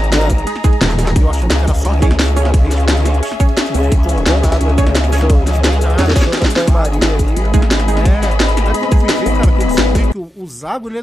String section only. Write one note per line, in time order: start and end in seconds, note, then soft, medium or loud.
0.00 1.16 G#4 medium
0.00 1.16 D#5 medium
0.00 2.32 A#5 loud
1.16 7.19 C#4 medium
1.21 10.12 G#4 medium
1.66 6.68 E5 medium
6.83 10.12 D#5 medium
6.94 10.12 B5 medium